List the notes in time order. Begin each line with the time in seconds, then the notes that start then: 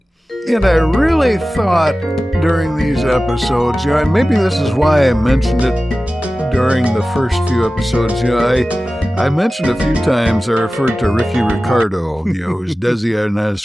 0.30 F4 A#4
0.47 A#4 C#5
0.61 A#1 F3 F4 A#4 D#5 F5, high bongo, high conga
0.77 C#5 F5, high conga
0.93 G#3 G#4 A#4, high bongo, high conga, claves
1.08 D#2 D#5 F#5, high bongo, high conga
1.24 F#3 F#4 F#5, high bongo, high conga
1.40 A#3 A#4 D#5, high bongo, high conga
1.55 F#2, high bongo, low bongo, high conga, claves
1.71 F#3 F#4 C5 D#5 F#5, high bongo
1.86 A#4 C#5, high bongo, high conga, claves
2.02 A#3 C#4 G#4 A#4 C5, high conga
2.18 high bongo, high conga
2.33 F2 F3 F4 F5, high bongo, high conga, claves
2.49 high bongo, high conga
2.65 A3 A4 C5, high bongo, high conga
2.79 A#1 A4 C5, high bongo, low bongo, high conga, claves
2.95 F3 F4 C5 D#5 F5, high bongo, high conga
3.12 F3 F4 C#5 F5, high bongo, high conga
3.27 F5 G#5, high conga
3.42 G#3 G#4 A#4, high bongo, high conga, claves
3.57 D#2 F#5 A#5, high bongo, high conga
3.73 F#3 F#4 F#5, high bongo, high conga
3.88 A#3 A#4 D#5, high bongo, high conga
4.04 F#2, high bongo, low bongo, high conga, claves
4.20 F#3 F#4 D#5 F#5, high bongo, high conga
4.35 C#5 F5, high bongo, high conga, claves
4.50 A#3 C#4 A#4 C5 D#5, high conga
4.66 high bongo, high conga
4.81 F2 F3 F4 F5, high bongo, high conga, claves
4.98 high bongo, high conga
5.13 C2 A3 A4 C5, high bongo, high conga
5.28 A#1 A4 C5, high bongo, low bongo, high conga, claves
5.44 F3 F4 A#4 C#5 F5, high bongo, high conga
5.59 F3 F4 A#4 D#5 F5, high bongo, high conga, maracas
5.76 C#5 F5, high conga, maracas
5.91 G#3 G#4 A#4, high bongo, high conga, claves, maracas
6.06 D#2 D#5 F#5, high bongo, high conga, maracas
6.22 F#3 F#4 F#5, high bongo, high conga, maracas
6.37 A#3 A#4 D#5, high bongo, high conga, maracas
6.53 F#2 A#4 D#5, high bongo, low bongo, high conga, claves, maracas
6.68 F#3 F#4 D#5 F#5, high bongo, maracas
6.84 C#5 G#5, high bongo, high conga, claves, maracas
7.00 A#3 A#4 C#5 F#5 A#5, high conga, maracas
7.16 high bongo, high conga, maracas
7.31 F2 F3 F4 F5 A5 C6, high bongo, high conga, claves, maracas
7.47 high bongo, high conga, maracas
7.62 C2 A3 A4 C5, high bongo, high conga, maracas
7.77 A#1 A4 C5, high bongo, low bongo, high conga, claves, maracas
7.93 F3 F4 A#4 C#5 F5, high bongo, high conga, maracas
8.09 F3 F4 F5, high bongo, high conga, maracas
8.24 high conga, maracas
8.40 G#3 G#4 A#4, high bongo, high conga, claves, maracas
8.55 D#2 A#4 D#5, high bongo, high conga, maracas
8.71 F#3 F#4 F#5, high bongo, high conga, maracas
8.85 A#3 A#4 C#5 D#5 F5, high bongo, high conga, maracas
9.01 F#2, high bongo, low bongo, high conga, claves, maracas
9.17 F#3 F#4 C#5 F#5, high bongo, maracas
9.50 C5 D#5
9.63 F#1 C#4 F#4 A#4, low bongo, high conga, claves, maracas
9.79 F#1 C#4 F#4 A#4 C#5, low bongo, high conga, claves, maracas
9.94 F2 D#4 F4 A4 C5 D#5, low bongo, high conga, claves, maracas
10.25 F2 D#4 F4 A4, low bongo, high conga, claves, maracas
10.43 G#4 C5
10.57 F3 F4 F5, high bongo, high conga, high timbale
10.73 A#4 C#5, high conga, high timbale
10.88 F3 F4 F5, high bongo, high conga, high timbale, low timbale, claves
11.03 F2 C5 D#5, high bongo, high conga
11.19 G#3 G#4 A#4 C#5 F5, high bongo, high conga, high timbale
11.34 G#3 G#4 A#4 F5 G#5, high bongo, high conga, high timbale
11.49 G2, high bongo, low bongo, high conga, high timbale, low timbale, claves
11.65 F3 F4 C#5 F5 G5, high bongo, high conga